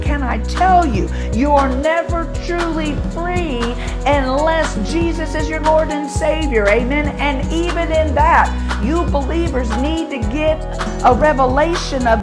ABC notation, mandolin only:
X:1
M:4/4
L:1/8
Q:1/4=118
K:B
V:1 name="Mandolin"
z8 | z8 | z c2 A A3 G- | G4- G z3 |
z B2 B3 G2 | F4 z3 G |]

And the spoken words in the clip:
can I tell you, you are never truly free unless Jesus is your Lord and Savior. Amen. And even in that, you believers need to get a revelation of